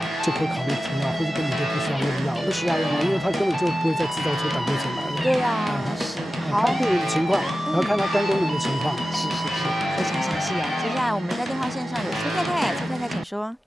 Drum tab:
CC |x-x-x-x-x-x-x-x-|x-x-x-x-x-x-x-x-|x-x-x-x-x-x-x-x-|x-x-x-x-x-x-x-x-|
SD |---oo-------o---|----o-------o---|---oo-------o---|----o-------o---|
BD |o-o--oo-oo-o-o-o|o-o--oo-oo-o-o-o|o-o--oo-oo-o-o-o|o-o--oo-oo-o-ooo|

CC |x-x-x-x-x-x-x-x-|
SD |----o-------o---|
BD |o-o--oo-oo-o-o-o|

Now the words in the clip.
就可以考虑停药，或者根本就不需要用药了。不需要用药，因为他根本就不会再制造出胆固醇来了。对呀，是好。看病人的情况，然后看他肝功能的情况。是是是，非常详细哦。接下来我们在电话线上有苏太太，苏太太请说。